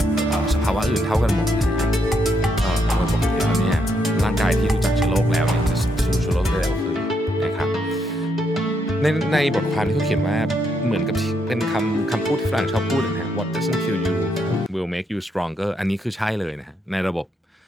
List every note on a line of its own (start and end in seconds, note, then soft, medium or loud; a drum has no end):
0.00 0.41 D2 loud
0.00 1.61 D3 medium
0.00 1.61 A3 medium
0.00 0.16 D4 medium
0.00 2.65 E4 loud
0.00 shaker medium
0.17 0.30 D4 loud
0.17 1.61 F4 medium
0.17 1.61 D6 medium
0.17 open hi-hat soft
0.17 darbuka ka medium
0.17 shaker soft
0.32 0.42 C#4 medium
0.32 clap medium
0.32 open hi-hat medium
0.32 shaker soft
0.50 0.70 D2 loud
0.50 open hi-hat soft
0.63 kick medium
0.63 darbuka ka medium
0.63 darbuka tek medium
0.63 shaker medium
0.82 1.03 D2 loud
0.82 0.96 A3 medium
0.82 open hi-hat soft
0.82 darbuka dum medium
0.82 shaker soft
0.96 open hi-hat medium
0.96 shaker soft
1.14 1.53 A1 medium
1.14 kick medium
1.14 open hi-hat soft
1.14 darbuka ka medium
1.14 darbuka tek medium
1.28 1.39 E3 loud
1.28 1.57 F3 medium
1.28 1.58 D4 medium
1.28 1.58 E4 loud
1.28 kick medium
1.28 darbuka ka soft
1.28 shaker medium
1.47 1.60 E4 medium
1.47 open hi-hat soft
1.47 shaker soft
1.61 2.02 A1 loud
1.61 3.19 C#4 medium
1.61 3.20 G4 loud
1.61 kick loud
1.61 open hi-hat medium
1.61 shaker soft
1.79 1.92 A3 loud
1.79 open hi-hat soft
1.79 darbuka tek soft
1.93 2.11 A4 loud
1.93 shaker medium
2.11 2.50 A1 medium
2.11 open hi-hat soft
2.11 darbuka ka medium
2.11 darbuka dum medium
2.11 low woodblock medium
2.11 shaker soft
2.18 4.19 E3 medium
2.18 10.23 G4 medium
2.26 2.36 E4 medium
2.26 open hi-hat medium
2.26 shaker soft
2.44 2.57 A3 medium
2.44 open hi-hat soft
2.44 darbuka dum medium
2.44 low woodblock medium
2.57 2.99 A1 loud
2.57 2.75 A#3 loud
2.57 shaker medium
2.75 4.19 C#4 medium
2.75 open hi-hat soft
2.75 darbuka ka medium
2.75 shaker soft
2.90 clap medium
2.90 open hi-hat medium
2.90 shaker soft
3.08 3.28 A1 medium
3.08 open hi-hat soft
3.21 3.31 A#3 medium
3.21 3.31 C#4 medium
3.21 3.32 G4 loud
3.21 3.39 A4 medium
3.21 kick medium
3.21 darbuka ka medium
3.21 shaker medium
3.40 3.61 A1 loud
3.40 3.53 A3 loud
3.40 open hi-hat soft
3.40 darbuka tek medium
3.40 shaker soft
3.55 open hi-hat medium
3.55 shaker soft
3.72 4.12 A2 medium
3.72 4.03 A3 medium
3.72 kick loud
3.72 open hi-hat soft
3.72 darbuka ka medium
3.72 darbuka tek medium
3.72 darbuka dum medium
3.87 shaker medium
4.05 4.19 C#4 medium
4.05 open hi-hat soft
4.05 darbuka ka medium
4.05 shaker soft
4.18 4.60 A#1 loud
4.18 6.77 A#2 medium
4.18 4.33 G3 medium
4.18 4.33 D4 medium
4.18 4.34 A#4 medium
4.18 kick loud
4.18 open hi-hat medium
4.18 shaker soft
4.37 4.50 A3 loud
4.37 open hi-hat soft
4.37 darbuka tek soft
4.52 shaker medium
4.68 5.08 A#1 medium
4.68 open hi-hat soft
4.68 darbuka ka medium
4.68 darbuka dum medium
4.68 low woodblock medium
4.68 shaker soft
4.82 6.77 F3 medium
4.82 5.32 D4 medium
4.82 open hi-hat medium
4.82 shaker soft
4.86 6.77 D3 medium
5.01 open hi-hat soft
5.01 darbuka dum medium
5.01 low woodblock medium
5.16 5.57 A#1 loud
5.16 shaker medium
5.34 5.47 D4 loud
5.34 open hi-hat soft
5.34 darbuka ka medium
5.34 shaker soft
5.48 5.58 C#4 medium
5.48 clap medium
5.48 open hi-hat medium
5.48 shaker soft
5.66 5.86 A#1 loud
5.66 open hi-hat soft
5.79 kick medium
5.79 darbuka ka medium
5.79 darbuka tek medium
5.79 shaker medium
5.98 6.19 A#1 loud
5.98 6.12 A3 medium
5.98 open hi-hat soft
5.98 darbuka dum medium
5.98 shaker soft
6.13 open hi-hat medium
6.13 shaker soft
6.31 6.70 G1 loud
6.31 kick medium
6.31 open hi-hat soft
6.31 darbuka ka medium
6.31 darbuka tek medium
6.44 6.55 E3 medium
6.44 kick medium
6.44 darbuka ka medium
6.44 shaker medium
6.63 6.77 E4 medium
6.63 open hi-hat soft
6.63 shaker soft
6.77 9.32 C#4 medium
6.77 9.32 E4 medium
6.77 9.33 G4 medium
6.96 7.08 A3 medium
6.96 darbuka tek soft
7.05 9.35 C#4 medium
7.10 7.27 A4 medium
7.21 9.35 E3 medium
7.27 darbuka ka medium
7.27 darbuka dum medium
7.42 7.52 E4 medium
7.59 7.73 A3 medium
7.59 darbuka dum medium
7.74 7.91 A#3 medium
7.92 darbuka ka medium
8.38 8.55 A4 medium
8.38 darbuka ka medium
8.56 8.70 A3 medium
8.56 darbuka tek medium
8.88 9.19 A3 medium
8.88 darbuka ka medium
8.88 darbuka tek soft
8.88 darbuka dum medium
9.21 9.35 C#4 medium
9.21 darbuka ka soft
9.33 11.90 D3 medium
9.33 11.93 D3 medium
9.33 11.89 F3 medium
9.33 11.91 E4 medium
9.53 9.67 A3 medium
9.53 darbuka tek soft
9.72 11.93 A3 medium
9.86 darbuka ka medium
9.86 darbuka dum medium
9.96 10.48 D4 medium
9.96 12.97 E4 medium
10.17 darbuka dum medium
10.49 10.63 D4 medium
10.49 darbuka ka medium
10.53 11.93 D6 medium
10.64 10.75 C#4 medium
10.96 darbuka ka medium
10.96 darbuka tek medium
11.15 11.28 A3 medium
11.15 darbuka dum medium
11.47 darbuka ka medium
11.47 darbuka tek soft
11.61 11.71 E3 medium
11.61 darbuka ka medium
11.79 11.93 E4 medium
11.93 14.48 C#4 medium
11.93 14.48 E4 medium
11.93 14.49 G4 medium
12.11 12.24 A3 medium
12.11 darbuka tek soft
12.18 14.51 E3 medium
12.25 12.43 A4 medium
12.44 darbuka ka soft
12.44 darbuka dum medium
12.58 12.68 E4 medium
12.76 12.89 A3 medium
12.76 darbuka dum medium
12.90 13.07 A#3 medium
13.06 14.51 C#4 medium
13.06 darbuka ka medium
13.11 14.66 G4 medium
13.54 13.71 A4 medium
13.54 darbuka ka medium
13.73 13.86 A3 medium
13.73 darbuka tek medium
14.05 14.36 A3 medium
14.05 darbuka ka medium
14.05 darbuka tek medium
14.05 darbuka dum medium
14.36 14.51 C#4 medium
14.36 darbuka ka soft
14.49 14.66 A#2 medium
14.49 14.66 D3 medium
14.49 14.66 G3 medium
14.54 14.66 F4 medium